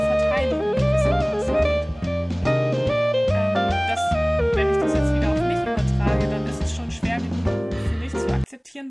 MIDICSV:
0, 0, Header, 1, 6, 480
1, 0, Start_track
1, 0, Tempo, 416667
1, 430, Time_signature, 3, 2, 24, 8
1, 9722, End_track
2, 0, Start_track
2, 0, Title_t, "Alto saxophone"
2, 0, Program_c, 0, 65
2, 0, Note_on_c, 0, 75, 118
2, 363, Note_on_c, 0, 74, 94
2, 380, Note_off_c, 0, 75, 0
2, 468, Note_on_c, 0, 72, 106
2, 485, Note_off_c, 0, 74, 0
2, 600, Note_on_c, 0, 63, 72
2, 617, Note_off_c, 0, 72, 0
2, 703, Note_on_c, 0, 68, 91
2, 720, Note_off_c, 0, 63, 0
2, 845, Note_on_c, 0, 72, 93
2, 863, Note_off_c, 0, 68, 0
2, 944, Note_on_c, 0, 74, 94
2, 961, Note_off_c, 0, 72, 0
2, 1066, Note_on_c, 0, 75, 112
2, 1083, Note_off_c, 0, 74, 0
2, 1172, Note_on_c, 0, 74, 106
2, 1189, Note_off_c, 0, 75, 0
2, 1291, Note_on_c, 0, 77, 100
2, 1308, Note_off_c, 0, 74, 0
2, 1405, Note_on_c, 0, 75, 92
2, 1423, Note_off_c, 0, 77, 0
2, 1539, Note_on_c, 0, 68, 83
2, 1556, Note_off_c, 0, 75, 0
2, 1639, Note_on_c, 0, 72, 88
2, 1657, Note_off_c, 0, 68, 0
2, 1780, Note_on_c, 0, 75, 106
2, 1797, Note_off_c, 0, 72, 0
2, 1867, Note_off_c, 0, 75, 0
2, 1904, Note_on_c, 0, 74, 105
2, 2079, Note_off_c, 0, 74, 0
2, 2843, Note_on_c, 0, 75, 104
2, 3150, Note_on_c, 0, 72, 108
2, 3167, Note_off_c, 0, 75, 0
2, 3335, Note_on_c, 0, 74, 123
2, 3352, Note_off_c, 0, 72, 0
2, 3606, Note_off_c, 0, 74, 0
2, 3613, Note_on_c, 0, 72, 100
2, 3809, Note_on_c, 0, 75, 91
2, 3826, Note_off_c, 0, 72, 0
2, 4096, Note_off_c, 0, 75, 0
2, 4103, Note_on_c, 0, 77, 103
2, 4288, Note_on_c, 0, 79, 111
2, 4306, Note_off_c, 0, 77, 0
2, 4565, Note_off_c, 0, 79, 0
2, 4572, Note_on_c, 0, 77, 93
2, 4776, Note_on_c, 0, 75, 103
2, 4794, Note_off_c, 0, 77, 0
2, 5073, Note_on_c, 0, 70, 94
2, 5091, Note_off_c, 0, 75, 0
2, 5255, Note_on_c, 0, 67, 96
2, 5272, Note_off_c, 0, 70, 0
2, 5554, Note_on_c, 0, 63, 98
2, 5571, Note_off_c, 0, 67, 0
2, 5750, Note_on_c, 0, 62, 84
2, 5767, Note_off_c, 0, 63, 0
2, 6039, Note_off_c, 0, 62, 0
2, 6052, Note_on_c, 0, 63, 90
2, 6234, Note_on_c, 0, 65, 101
2, 6252, Note_off_c, 0, 63, 0
2, 6514, Note_off_c, 0, 65, 0
2, 6521, Note_on_c, 0, 58, 82
2, 6616, Note_off_c, 0, 58, 0
2, 9722, End_track
3, 0, Start_track
3, 0, Title_t, "Grand piano"
3, 0, Program_c, 1, 0
3, 0, Note_on_c, 1, 51, 60
3, 0, Note_on_c, 1, 56, 59
3, 0, Note_on_c, 1, 62, 59
3, 0, Note_on_c, 1, 67, 51
3, 0, Note_on_c, 1, 70, 68
3, 322, Note_off_c, 1, 56, 0
3, 323, Note_off_c, 1, 51, 0
3, 327, Note_off_c, 1, 67, 0
3, 330, Note_off_c, 1, 62, 0
3, 332, Note_off_c, 1, 70, 0
3, 1205, Note_on_c, 1, 62, 62
3, 1206, Note_on_c, 1, 56, 68
3, 1207, Note_on_c, 1, 72, 64
3, 1213, Note_on_c, 1, 67, 64
3, 1214, Note_on_c, 1, 75, 83
3, 1365, Note_off_c, 1, 62, 0
3, 1366, Note_off_c, 1, 56, 0
3, 1367, Note_off_c, 1, 72, 0
3, 1369, Note_off_c, 1, 67, 0
3, 1370, Note_off_c, 1, 75, 0
3, 1705, Note_on_c, 1, 56, 76
3, 1709, Note_on_c, 1, 62, 73
3, 1709, Note_on_c, 1, 67, 70
3, 1714, Note_on_c, 1, 75, 77
3, 1719, Note_on_c, 1, 72, 70
3, 1856, Note_off_c, 1, 56, 0
3, 1857, Note_off_c, 1, 67, 0
3, 1858, Note_off_c, 1, 62, 0
3, 1860, Note_off_c, 1, 75, 0
3, 1862, Note_off_c, 1, 72, 0
3, 2817, Note_on_c, 1, 51, 69
3, 2824, Note_on_c, 1, 67, 62
3, 2824, Note_on_c, 1, 70, 71
3, 2825, Note_on_c, 1, 62, 61
3, 2826, Note_on_c, 1, 56, 61
3, 3304, Note_off_c, 1, 51, 0
3, 3307, Note_off_c, 1, 67, 0
3, 3307, Note_off_c, 1, 70, 0
3, 3308, Note_off_c, 1, 56, 0
3, 3308, Note_off_c, 1, 62, 0
3, 4081, Note_on_c, 1, 60, 61
3, 4085, Note_on_c, 1, 55, 71
3, 4086, Note_on_c, 1, 70, 64
3, 4089, Note_on_c, 1, 74, 89
3, 4092, Note_on_c, 1, 65, 61
3, 4244, Note_off_c, 1, 60, 0
3, 4246, Note_off_c, 1, 55, 0
3, 4246, Note_off_c, 1, 70, 0
3, 4248, Note_off_c, 1, 74, 0
3, 4249, Note_off_c, 1, 65, 0
3, 5541, Note_on_c, 1, 56, 61
3, 5543, Note_on_c, 1, 62, 63
3, 5547, Note_on_c, 1, 72, 70
3, 5550, Note_on_c, 1, 67, 70
3, 5550, Note_on_c, 1, 75, 72
3, 5694, Note_off_c, 1, 56, 0
3, 5695, Note_off_c, 1, 62, 0
3, 5696, Note_off_c, 1, 72, 0
3, 5698, Note_off_c, 1, 67, 0
3, 5698, Note_off_c, 1, 75, 0
3, 6974, Note_on_c, 1, 56, 76
3, 6985, Note_on_c, 1, 50, 77
3, 6986, Note_on_c, 1, 75, 89
3, 6988, Note_on_c, 1, 67, 66
3, 6989, Note_on_c, 1, 72, 73
3, 7592, Note_off_c, 1, 56, 0
3, 7598, Note_off_c, 1, 50, 0
3, 7598, Note_off_c, 1, 75, 0
3, 7599, Note_off_c, 1, 67, 0
3, 7600, Note_off_c, 1, 72, 0
3, 8590, Note_on_c, 1, 60, 58
3, 8592, Note_on_c, 1, 55, 66
3, 8598, Note_on_c, 1, 70, 54
3, 8601, Note_on_c, 1, 74, 68
3, 8602, Note_on_c, 1, 65, 58
3, 9069, Note_off_c, 1, 55, 0
3, 9069, Note_off_c, 1, 60, 0
3, 9073, Note_off_c, 1, 70, 0
3, 9074, Note_off_c, 1, 74, 0
3, 9075, Note_off_c, 1, 65, 0
3, 9378, Note_on_c, 1, 55, 67
3, 9382, Note_on_c, 1, 60, 58
3, 9386, Note_on_c, 1, 70, 80
3, 9391, Note_on_c, 1, 65, 63
3, 9531, Note_off_c, 1, 55, 0
3, 9533, Note_off_c, 1, 60, 0
3, 9535, Note_off_c, 1, 70, 0
3, 9537, Note_off_c, 1, 65, 0
3, 9722, End_track
4, 0, Start_track
4, 0, Title_t, "Upright bass"
4, 0, Program_c, 2, 32
4, 0, Note_on_c, 2, 38, 88
4, 401, Note_off_c, 2, 38, 0
4, 421, Note_on_c, 2, 39, 83
4, 879, Note_off_c, 2, 39, 0
4, 886, Note_on_c, 2, 36, 111
4, 1358, Note_off_c, 2, 36, 0
4, 1365, Note_on_c, 2, 38, 79
4, 1821, Note_off_c, 2, 38, 0
4, 1828, Note_on_c, 2, 39, 98
4, 2314, Note_off_c, 2, 39, 0
4, 2331, Note_on_c, 2, 41, 92
4, 2785, Note_off_c, 2, 41, 0
4, 2792, Note_on_c, 2, 48, 82
4, 3276, Note_off_c, 2, 48, 0
4, 3291, Note_on_c, 2, 46, 88
4, 3766, Note_off_c, 2, 46, 0
4, 3774, Note_on_c, 2, 43, 99
4, 4234, Note_off_c, 2, 43, 0
4, 4241, Note_on_c, 2, 41, 97
4, 4721, Note_off_c, 2, 41, 0
4, 4735, Note_on_c, 2, 39, 99
4, 5206, Note_off_c, 2, 39, 0
4, 5212, Note_on_c, 2, 38, 92
4, 5680, Note_off_c, 2, 38, 0
4, 5687, Note_on_c, 2, 36, 92
4, 6163, Note_off_c, 2, 36, 0
4, 6173, Note_on_c, 2, 34, 93
4, 6468, Note_off_c, 2, 34, 0
4, 6648, Note_on_c, 2, 36, 102
4, 7124, Note_off_c, 2, 36, 0
4, 7141, Note_on_c, 2, 38, 92
4, 7600, Note_off_c, 2, 38, 0
4, 7607, Note_on_c, 2, 39, 88
4, 8082, Note_off_c, 2, 39, 0
4, 8095, Note_on_c, 2, 41, 106
4, 8567, Note_off_c, 2, 41, 0
4, 8582, Note_on_c, 2, 44, 90
4, 9044, Note_off_c, 2, 44, 0
4, 9051, Note_on_c, 2, 39, 88
4, 9524, Note_off_c, 2, 39, 0
4, 9537, Note_on_c, 2, 36, 92
4, 9722, Note_off_c, 2, 36, 0
4, 9722, End_track
5, 0, Start_track
5, 0, Title_t, "Muted upright bass strokes"
5, 6490, Note_on_c, 9, 29, 40
5, 6605, Note_off_c, 9, 29, 0
5, 9722, End_track
6, 0, Start_track
6, 0, Title_t, "Drums"
6, 257, Note_on_c, 9, 51, 53
6, 372, Note_off_c, 9, 51, 0
6, 427, Note_on_c, 9, 51, 65
6, 542, Note_off_c, 9, 51, 0
6, 909, Note_on_c, 9, 44, 56
6, 909, Note_on_c, 9, 51, 69
6, 1025, Note_off_c, 9, 44, 0
6, 1025, Note_off_c, 9, 51, 0
6, 1223, Note_on_c, 9, 51, 46
6, 1338, Note_off_c, 9, 51, 0
6, 1386, Note_on_c, 9, 44, 53
6, 1386, Note_on_c, 9, 51, 72
6, 1387, Note_on_c, 9, 38, 44
6, 1502, Note_off_c, 9, 44, 0
6, 1502, Note_off_c, 9, 51, 0
6, 1503, Note_off_c, 9, 38, 0
6, 1695, Note_on_c, 9, 36, 64
6, 1701, Note_on_c, 9, 51, 50
6, 1810, Note_off_c, 9, 36, 0
6, 1816, Note_off_c, 9, 51, 0
6, 1869, Note_on_c, 9, 51, 66
6, 1984, Note_off_c, 9, 51, 0
6, 2176, Note_on_c, 9, 36, 67
6, 2291, Note_off_c, 9, 36, 0
6, 2351, Note_on_c, 9, 51, 65
6, 2466, Note_off_c, 9, 51, 0
6, 2654, Note_on_c, 9, 51, 51
6, 2655, Note_on_c, 9, 38, 57
6, 2769, Note_off_c, 9, 51, 0
6, 2770, Note_off_c, 9, 38, 0
6, 2825, Note_on_c, 9, 44, 68
6, 2825, Note_on_c, 9, 51, 80
6, 2940, Note_off_c, 9, 44, 0
6, 2940, Note_off_c, 9, 51, 0
6, 3137, Note_on_c, 9, 51, 50
6, 3138, Note_on_c, 9, 38, 53
6, 3252, Note_off_c, 9, 51, 0
6, 3253, Note_off_c, 9, 38, 0
6, 3306, Note_on_c, 9, 51, 66
6, 3421, Note_off_c, 9, 51, 0
6, 3777, Note_on_c, 9, 44, 58
6, 3777, Note_on_c, 9, 51, 60
6, 3892, Note_off_c, 9, 44, 0
6, 3892, Note_off_c, 9, 51, 0
6, 4096, Note_on_c, 9, 51, 47
6, 4211, Note_off_c, 9, 51, 0
6, 4267, Note_on_c, 9, 44, 66
6, 4267, Note_on_c, 9, 51, 83
6, 4383, Note_off_c, 9, 44, 0
6, 4383, Note_off_c, 9, 51, 0
6, 4573, Note_on_c, 9, 51, 48
6, 4688, Note_off_c, 9, 51, 0
6, 4742, Note_on_c, 9, 51, 67
6, 4857, Note_off_c, 9, 51, 0
6, 5056, Note_on_c, 9, 36, 64
6, 5171, Note_off_c, 9, 36, 0
6, 5224, Note_on_c, 9, 51, 58
6, 5339, Note_off_c, 9, 51, 0
6, 5702, Note_on_c, 9, 44, 66
6, 5702, Note_on_c, 9, 51, 78
6, 5818, Note_off_c, 9, 44, 0
6, 5818, Note_off_c, 9, 51, 0
6, 6010, Note_on_c, 9, 51, 54
6, 6011, Note_on_c, 9, 38, 52
6, 6125, Note_off_c, 9, 51, 0
6, 6126, Note_off_c, 9, 38, 0
6, 6185, Note_on_c, 9, 51, 66
6, 6301, Note_off_c, 9, 51, 0
6, 6664, Note_on_c, 9, 44, 51
6, 6664, Note_on_c, 9, 51, 73
6, 6779, Note_off_c, 9, 44, 0
6, 6779, Note_off_c, 9, 51, 0
6, 6982, Note_on_c, 9, 38, 46
6, 7097, Note_off_c, 9, 38, 0
6, 7148, Note_on_c, 9, 44, 59
6, 7148, Note_on_c, 9, 51, 84
6, 7264, Note_off_c, 9, 44, 0
6, 7264, Note_off_c, 9, 51, 0
6, 7451, Note_on_c, 9, 51, 50
6, 7452, Note_on_c, 9, 38, 37
6, 7566, Note_off_c, 9, 51, 0
6, 7567, Note_off_c, 9, 38, 0
6, 7616, Note_on_c, 9, 51, 65
6, 7732, Note_off_c, 9, 51, 0
6, 7931, Note_on_c, 9, 36, 55
6, 8047, Note_off_c, 9, 36, 0
6, 8104, Note_on_c, 9, 44, 65
6, 8105, Note_on_c, 9, 38, 48
6, 8219, Note_off_c, 9, 44, 0
6, 8220, Note_off_c, 9, 38, 0
6, 8263, Note_on_c, 9, 38, 73
6, 8378, Note_off_c, 9, 38, 0
6, 8425, Note_on_c, 9, 38, 90
6, 8540, Note_off_c, 9, 38, 0
6, 8583, Note_on_c, 9, 44, 53
6, 8584, Note_on_c, 9, 38, 59
6, 8698, Note_off_c, 9, 44, 0
6, 8699, Note_off_c, 9, 38, 0
6, 8885, Note_on_c, 9, 49, 76
6, 8889, Note_on_c, 9, 36, 78
6, 9000, Note_off_c, 9, 49, 0
6, 9005, Note_off_c, 9, 36, 0
6, 9369, Note_on_c, 9, 38, 51
6, 9484, Note_off_c, 9, 38, 0
6, 9545, Note_on_c, 9, 44, 49
6, 9545, Note_on_c, 9, 51, 72
6, 9660, Note_off_c, 9, 44, 0
6, 9660, Note_off_c, 9, 51, 0
6, 9722, End_track
0, 0, End_of_file